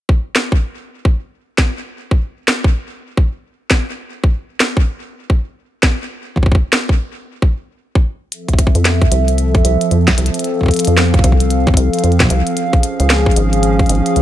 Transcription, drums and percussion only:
0.09 kick loud
0.36 snare loud
0.52 kick medium
1.05 kick loud
1.58 kick loud
1.58 snare loud
2.11 kick loud
2.48 snare loud
2.64 kick loud
3.17 kick loud
3.70 kick loud
3.70 snare loud
4.24 kick loud
4.60 snare loud
4.77 kick loud
5.30 kick loud
5.83 kick loud
5.83 snare loud
6.36 kick soft
6.36 kick medium
6.43 kick medium
6.46 kick medium
6.52 kick medium
6.55 kick medium
6.73 snare loud
6.89 kick loud
7.42 kick loud
7.95 kick loud
8.32 closed hi-hat soft
8.48 kick soft
8.48 closed hi-hat soft
8.53 kick medium
8.59 kick medium
8.59 closed hi-hat medium
8.67 kick medium
8.75 closed hi-hat soft
8.85 snare loud
8.85 closed hi-hat soft
9.02 kick loud
9.02 closed hi-hat soft
9.12 closed hi-hat medium
9.28 closed hi-hat soft
9.38 closed hi-hat soft
9.55 kick loud
9.55 closed hi-hat soft
9.65 closed hi-hat medium
9.81 closed hi-hat soft
9.91 closed hi-hat soft
10.08 kick loud
10.08 snare loud
10.08 closed hi-hat soft
10.18 closed hi-hat medium
10.26 closed hi-hat medium
10.34 closed hi-hat medium
10.39 closed hi-hat soft
10.44 closed hi-hat soft
10.61 kick soft
10.63 kick soft
10.66 kick medium
10.68 kick medium
10.68 closed hi-hat soft
10.74 closed hi-hat soft
10.76 closed hi-hat soft
10.79 closed hi-hat medium
10.85 closed hi-hat medium
10.87 closed hi-hat soft
10.97 snare loud
11.14 kick loud
11.14 closed hi-hat soft
11.19 kick medium
11.24 kick medium
11.24 closed hi-hat medium
11.32 kick medium
11.40 closed hi-hat soft
11.50 closed hi-hat soft
11.67 kick loud
11.67 kick medium
11.67 closed hi-hat soft
11.74 kick medium
11.74 closed hi-hat medium
11.94 closed hi-hat soft
11.99 closed hi-hat soft
12.04 closed hi-hat soft
12.12 closed hi-hat soft
12.20 kick medium
12.20 snare loud
12.20 closed hi-hat soft
12.22 kick medium
12.25 kick soft
12.27 kick soft
12.29 kick soft
12.29 closed hi-hat medium
12.47 closed hi-hat soft
12.57 closed hi-hat soft
12.73 kick loud
12.73 closed hi-hat soft
12.83 closed hi-hat medium
13.00 closed hi-hat medium
13.10 snare loud
13.10 closed hi-hat soft
13.26 kick loud
13.31 closed hi-hat soft
13.36 closed hi-hat medium
13.53 closed hi-hat soft
13.63 closed hi-hat soft
13.79 kick medium
13.79 closed hi-hat soft
13.86 closed hi-hat soft
13.89 closed hi-hat medium
13.95 closed hi-hat soft
14.06 closed hi-hat soft
14.16 closed hi-hat soft

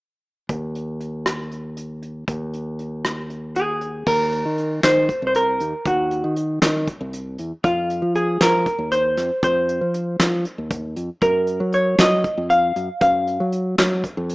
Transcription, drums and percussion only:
0.49 kick medium
0.49 closed hi-hat medium
0.75 closed hi-hat soft
1.01 closed hi-hat soft
1.26 cross-stick medium
1.26 closed hi-hat medium
1.51 closed hi-hat soft
1.77 closed hi-hat medium
2.02 closed hi-hat soft
2.28 kick medium
2.28 closed hi-hat medium
2.54 closed hi-hat soft
2.79 closed hi-hat soft
3.05 cross-stick medium
3.05 closed hi-hat medium
3.30 closed hi-hat soft
3.55 closed hi-hat medium
3.81 closed hi-hat soft
4.07 kick medium
4.07 crash medium
4.32 closed hi-hat soft
4.58 closed hi-hat soft
4.83 snare medium
4.83 closed hi-hat medium
5.09 kick medium
5.09 closed hi-hat medium
5.35 closed hi-hat medium
5.60 closed hi-hat medium
5.86 kick medium
5.86 closed hi-hat medium
6.11 closed hi-hat soft
6.36 closed hi-hat medium
6.62 snare medium
6.62 closed hi-hat medium
6.87 kick medium
6.87 closed hi-hat soft
7.13 closed hi-hat medium
7.38 closed hi-hat soft
7.64 kick medium
7.64 closed hi-hat medium
7.90 closed hi-hat soft
8.15 closed hi-hat soft
8.41 snare medium
8.41 closed hi-hat medium
8.66 kick medium
8.66 closed hi-hat medium
8.92 closed hi-hat medium
9.17 snare soft
9.17 closed hi-hat medium
9.43 kick medium
9.43 closed hi-hat medium
9.69 closed hi-hat soft
9.94 closed hi-hat medium
10.20 snare medium
10.20 closed hi-hat medium
10.45 closed hi-hat medium
10.71 kick medium
10.71 closed hi-hat medium
10.96 closed hi-hat medium
11.22 kick medium
11.22 closed hi-hat medium
11.47 closed hi-hat soft
11.73 closed hi-hat soft
11.99 snare medium
11.99 closed hi-hat medium
12.24 kick medium
12.24 closed hi-hat soft
12.50 closed hi-hat medium
12.76 closed hi-hat soft
13.01 kick medium
13.01 closed hi-hat medium
13.27 closed hi-hat soft
13.52 closed hi-hat medium
13.78 snare medium
13.78 closed hi-hat medium
14.04 kick medium
14.04 closed hi-hat medium
14.29 closed hi-hat medium

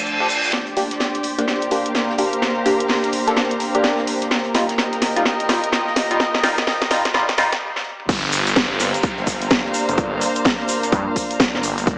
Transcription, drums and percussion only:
0.06 shaker soft
0.29 shaker medium
0.44 shaker soft
0.53 snare soft
0.53 closed hi-hat medium
0.67 closed hi-hat soft
0.77 snare soft
0.77 closed hi-hat medium
0.77 open hi-hat loud
0.91 snare medium
0.91 closed hi-hat medium
1.00 snare loud
1.00 snare soft
1.00 closed hi-hat medium
1.15 snare soft
1.15 closed hi-hat soft
1.23 closed hi-hat medium
1.23 open hi-hat loud
1.39 snare soft
1.39 closed hi-hat medium
1.48 snare medium
1.48 closed hi-hat medium
1.62 closed hi-hat soft
1.62 closed hi-hat medium
1.71 closed hi-hat medium
1.71 open hi-hat medium
1.86 closed hi-hat medium
1.95 snare medium
1.95 snare loud
1.95 closed hi-hat medium
2.10 snare medium
2.18 closed hi-hat medium
2.18 open hi-hat loud
2.33 closed hi-hat medium
2.42 snare medium
2.42 closed hi-hat medium
2.66 closed hi-hat medium
2.66 open hi-hat loud
2.80 closed hi-hat medium
2.88 snare loud
2.88 snare medium
2.88 open hi-hat medium
3.04 snare soft
3.04 closed hi-hat medium
3.12 closed hi-hat medium
3.12 open hi-hat loud
3.27 snare soft
3.27 closed hi-hat medium
3.36 snare medium
3.36 closed hi-hat medium
3.51 closed hi-hat medium
3.60 closed hi-hat medium
3.60 open hi-hat loud
3.75 closed hi-hat medium
3.84 snare medium
3.84 snare loud
3.84 closed hi-hat medium
3.98 snare medium
4.07 closed hi-hat medium
4.07 open hi-hat loud
4.22 snare soft
4.22 closed hi-hat medium
4.31 snare medium
4.31 closed hi-hat medium
4.45 closed hi-hat soft
4.54 snare medium
4.54 snare soft
4.54 closed hi-hat medium
4.54 open hi-hat loud
4.69 snare medium
4.69 closed hi-hat medium
4.78 snare loud
4.78 snare medium
4.78 closed hi-hat medium
4.92 snare soft
4.92 closed hi-hat medium
5.02 snare medium
5.02 closed hi-hat medium
5.02 open hi-hat loud
5.16 snare soft
5.16 closed hi-hat medium
5.25 snare medium
5.25 closed hi-hat medium
5.40 closed hi-hat soft
5.40 closed hi-hat medium
5.49 snare medium
5.49 closed hi-hat medium
5.49 open hi-hat loud
5.64 closed hi-hat medium
5.72 snare loud
5.72 snare medium
5.72 closed hi-hat medium
5.87 snare soft
5.96 snare medium
5.96 closed hi-hat medium
5.96 open hi-hat loud
6.11 closed hi-hat medium
6.20 snare medium
6.20 closed hi-hat medium
6.34 snare medium
6.43 snare medium
6.43 closed hi-hat medium
6.43 open hi-hat loud
6.58 snare medium
6.58 closed hi-hat medium
6.67 snare loud
6.67 open hi-hat medium
6.82 snare medium
6.82 snare soft
6.82 closed hi-hat soft
6.91 snare loud
6.91 closed hi-hat medium
6.91 open hi-hat loud
7.05 snare medium
7.05 snare soft
7.05 closed hi-hat medium
7.14 snare loud
7.14 closed hi-hat medium
7.29 snare medium
7.29 closed hi-hat medium
7.38 snare loud
7.38 closed hi-hat medium
7.38 open hi-hat loud
7.53 snare medium
7.53 closed hi-hat medium
7.76 snare medium
7.85 mid tom medium
8.00 mid tom medium
8.09 kick loud
8.09 closed hi-hat loud
8.09 closed hi-hat medium
8.09 crash loud
8.09 shaker soft
8.23 closed hi-hat soft
8.32 snare soft
8.32 closed hi-hat medium
8.32 open hi-hat loud
8.32 shaker medium
8.47 snare medium
8.47 closed hi-hat medium
8.47 shaker medium
8.56 kick loud
8.56 snare loud
8.56 closed hi-hat medium
8.71 snare medium
8.80 snare soft
8.80 closed hi-hat medium
8.80 open hi-hat loud
8.80 shaker medium
8.94 snare soft
8.94 closed hi-hat medium
8.94 shaker soft
9.03 kick loud
9.03 closed hi-hat medium
9.03 shaker soft
9.18 closed hi-hat soft
9.27 kick medium
9.27 snare soft
9.27 closed hi-hat medium
9.27 open hi-hat loud
9.27 shaker loud
9.41 snare soft
9.41 closed hi-hat medium
9.41 shaker soft
9.50 kick loud
9.50 snare loud
9.50 closed hi-hat medium
9.50 shaker soft
9.65 snare medium
9.74 closed hi-hat medium
9.74 open hi-hat loud
9.74 shaker medium
9.89 closed hi-hat medium
9.89 shaker medium
9.98 kick loud
9.98 closed hi-hat medium
9.98 shaker soft
10.21 closed hi-hat medium
10.21 open hi-hat loud
10.21 shaker medium
10.35 closed hi-hat medium
10.35 shaker medium
10.45 kick loud
10.45 snare loud
10.45 closed hi-hat soft
10.45 open hi-hat medium
10.45 shaker soft
10.60 snare soft
10.68 closed hi-hat medium
10.68 open hi-hat loud
10.68 shaker medium
10.83 snare medium
10.83 closed hi-hat medium
10.83 shaker medium
10.92 kick loud
10.92 closed hi-hat loud
10.92 closed hi-hat medium
10.92 shaker soft
11.16 kick medium
11.16 closed hi-hat medium
11.16 open hi-hat loud
11.16 shaker medium
11.31 closed hi-hat medium
11.31 shaker medium
11.40 kick loud
11.40 snare loud
11.40 closed hi-hat medium
11.40 shaker soft
11.54 snare medium
11.54 snare soft
11.63 closed hi-hat medium
11.63 open hi-hat loud
11.63 shaker loud
11.78 snare soft
11.78 closed hi-hat medium
11.78 shaker medium
11.86 kick loud
11.86 closed hi-hat medium
11.86 closed hi-hat loud
11.86 shaker soft

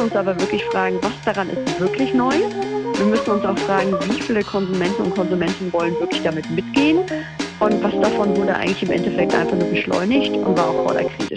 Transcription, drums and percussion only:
0.39 snare medium
0.39 hi-hat pedal medium
0.39 ride medium
0.59 ride soft
0.71 ride medium
1.02 snare medium
1.02 hi-hat pedal medium
1.02 ride medium
1.23 ride soft
1.34 ride medium
1.67 snare medium
1.67 hi-hat pedal medium
1.67 ride medium
1.86 ride soft
1.98 ride medium
2.31 snare medium
2.31 hi-hat pedal medium
2.31 ride medium
2.51 ride soft
2.62 ride medium
2.94 snare medium
2.94 hi-hat pedal medium
2.94 ride medium
3.14 snare medium
3.25 ride medium
3.57 snare medium
3.57 hi-hat pedal medium
3.57 ride medium
3.78 snare soft
3.78 ride soft
4.00 snare medium
4.10 snare medium
4.20 snare medium
4.20 hi-hat pedal medium
4.41 kick medium
4.41 crash medium
4.73 snare soft
4.84 snare medium
4.84 hi-hat pedal soft
4.84 ride medium
5.04 ride soft
5.16 ride medium
5.47 snare medium
5.47 hi-hat pedal medium
5.47 ride medium
5.80 ride medium
6.12 snare medium
6.12 hi-hat pedal soft
6.12 ride medium
6.32 ride soft
6.43 ride medium
6.76 snare medium
6.76 hi-hat pedal medium
6.76 ride medium
7.08 ride medium
7.39 snare medium
7.39 hi-hat pedal medium
7.39 ride medium
7.71 ride medium
8.03 snare medium
8.03 hi-hat pedal medium
8.03 ride medium
8.23 ride soft
8.35 ride medium
8.67 snare medium
8.67 hi-hat pedal soft
8.67 ride medium
8.86 ride soft
8.97 ride medium
9.30 snare medium
9.30 hi-hat pedal medium
9.30 ride medium
9.49 ride soft
9.60 ride medium
9.92 snare medium
9.92 hi-hat pedal medium
9.92 ride medium
10.24 ride medium
10.56 snare medium
10.56 hi-hat pedal medium
10.56 ride medium
10.88 ride medium
11.20 snare medium
11.20 hi-hat pedal medium
11.20 ride medium

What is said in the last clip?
uns aber wirklich fragen, was daran ist wirklich neu? Wir müssen uns auch fragen, wie viele Konsumenten und Konsumenten wollen wirklich damit mitgehen und was davon wurde eigentlich im Endeffekt einfach nur beschleunigt und war auch vor der Krise